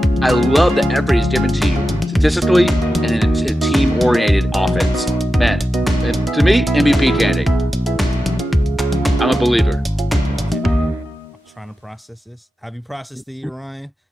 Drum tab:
HH |xxxxxxxxxxxxxxxx|xxxxxxxxxxxxxxxx|xxxxxxxxxxxxxxxx|xxxxxxxxxxxxxxxx|
CP |--x-x-------x---|----x-------x---|----x-------x---|----x-------x---|
SD |----o-------o---|----o-------o---|----o-------o---|----o-------o---|
T1 |---o--o-----o--o|---o--o-------o-|---o--------o---|---o--o-------o-|
FT |----------------|----------------|----------------|----------------|
BD |o---o---o---o---|o---o---o---o---|o---o---o---o---|o---o---o---o---|

HH |xxxxxxxxxxxxxxxx|----------------|
CP |--x-x-------x---|----------------|
SD |----o-o-----o---|----------------|
T1 |---o--------o--o|----------------|
FT |----------------|o---------------|
BD |o---o---o---o---|o---------------|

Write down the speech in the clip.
I love the effort he's given to you statistically and in a, team oriented offense. Man, to me, MVP candidate. I'm a believer. Okay. I'm trying to process this. Have you processed it, Ryan?